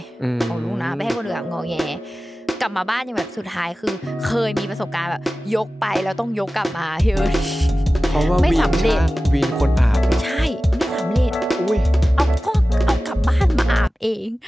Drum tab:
HH |----------------|----------------|----------------|----------------|
SD |----o-------o---|----o-------o---|----o-------o---|----o-------o---|
BD |----------------|----------------|----------------|----------------|

HH |----------------|x-x-x-x-x-x-x-x-|x-x-x-x-x-x-x-x-|x-x-x-x-x-x-x-x-|
SD |----o-----o-o---|---oo------oo---|---oo----o--o---|---oo------oo---|
BD |----------------|o---------o-----|o---------o-----|o---------o-----|

HH |x-x-x-x-x-x-x-x-|x-x-x-x-x-x-x-x-|
SD |---oo----oo-o---|---oo------oo---|
BD |o---------o-----|o---------o-----|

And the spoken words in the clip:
มของลูกนะ ไปให้คนอื่นอาบงอแงกลับมาบ้านยังแบบสุดท้ายคือเคยมีประสบการณ์แบบยกไปแล้วต้องยกกลับมาเฮ้ยเพราะว่าไม่วีนสำเร็จช่างวีนคนอาบเหรอ ใช่ไม่สำเร็จ อุ้ยเอาก็เอากลับบ้านมาอาบเอง